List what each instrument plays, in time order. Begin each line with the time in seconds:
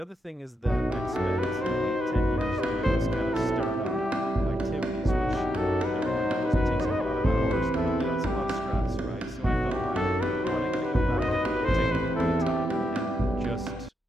0.64 tuba B1, euphonium B2, alto saxophone D#4, french horn D#4, trumpet F#4, davul low
0.89 alto saxophone E4, trumpet G4, davul high
1.05 davul high
1.13 tuba F#2, alto saxophone F#4, trumpet A4, davul high
1.39 alto saxophone G4, trumpet B4
1.43 davul high
1.56 davul high
1.61 tuba B1, alto saxophone F#4, trumpet C5
1.66 davul high
1.80 davul high
1.99 alto saxophone G4, trumpet B4
2.06 davul high
2.13 tuba F#2, alto saxophone F#4, trumpet B4, davul low
2.37 alto saxophone B4, trumpet D#5, davul high
2.53 davul high
2.59 alto saxophone G4, trumpet B4
2.63 davul high
2.75 davul high
2.82 tuba A1, euphonium C3, french horn E4, alto saxophone A4, trumpet C5, davul low
3.09 alto saxophone G4, trumpet B4
3.13 davul high
3.25 davul high
3.34 tuba B1, alto saxophone E4, trumpet A4, davul high
3.60 alto saxophone E4, trumpet G4, davul high
3.74 davul high
3.84 tuba E1, euphonium G3, french horn E4, alto saxophone E4, trumpet G4, davul high
3.99 davul high
4.12 davul high
4.23 davul high
4.34 tuba B1, davul low
4.60 davul high
4.72 davul high
4.83 davul high
4.95 davul high
5.03 tuba B1, euphonium F#3, french horn D#4, alto saxophone D#4, davul low
5.08 trumpet F#4
5.33 alto saxophone E4, trumpet G4, davul high
5.43 davul high
5.54 tuba F#2, alto saxophone F#4, trumpet A4, davul high
5.81 alto saxophone G4, trumpet B4, davul high
6.02 tuba B1, alto saxophone F#4, trumpet C5, davul high
6.17 davul high
6.31 davul high
6.43 alto saxophone G4, trumpet B4, davul high
6.53 tuba F#2, alto saxophone F#4, trumpet B4, davul low
6.80 alto saxophone B4, trumpet D#5, davul high
6.85 alto saxophone A4, trumpet C5
6.91 alto saxophone B4, trumpet D#5, davul high
7.01 alto saxophone G4, trumpet B4
7.14 davul high
7.24 tuba A1, euphonium E3, french horn C4, alto saxophone A4, trumpet C5, davul low
7.38 davul high
7.51 alto saxophone G4, trumpet B4, davul high
7.62 davul high
7.74 tuba E2, alto saxophone E4, trumpet A4, davul high
7.88 davul high
8.00 alto saxophone G4, trumpet B4, davul high
8.12 davul high
8.24 tuba E1, euphonium G3, alto saxophone E4, french horn E4, trumpet G4, davul high, davul low
8.37 davul high
8.49 davul high
8.61 davul high
8.73 tuba B1, davul low
8.85 davul high
8.99 davul high
9.11 davul high
9.21 davul high
9.43 tuba B1, euphonium F#3, alto saxophone D#4, french horn D#4, trumpet F#4, davul low
9.69 alto saxophone E4, trumpet G4, davul high
9.84 davul high
9.93 tuba F#2, alto saxophone F#4, trumpet A4, davul high
10.21 alto saxophone G4, trumpet B4, davul high
10.35 davul high
10.44 tuba B1, alto saxophone F#4, trumpet C5, davul high
10.61 davul high
10.74 davul high
10.81 alto saxophone G4, trumpet B4, davul high
10.94 tuba F#2, alto saxophone F#4, trumpet B4, davul low
11.18 alto saxophone B4, trumpet D#5
11.22 davul high
11.28 alto saxophone A4 B4, trumpet C5 D#5
11.34 davul high
11.42 alto saxophone G4, trumpet B4, davul high
11.57 davul high
11.62 alto saxophone A4, trumpet C5
11.67 tuba A1, euphonium E3, french horn C4, davul low
11.92 alto saxophone G4, trumpet B4, davul high
12.08 davul high
12.15 tuba E2, alto saxophone E4, trumpet A4
12.20 davul high
12.42 alto saxophone E4, trumpet G4
12.47 davul high
12.58 davul high
12.65 tuba E1, euphonium G3, french horn B3, alto saxophone E4, trumpet G4
12.70 davul high
12.83 davul high
12.96 davul high
13.08 davul high
13.18 tuba B1, davul low
13.44 davul high
13.55 davul high
13.67 davul high
13.79 davul high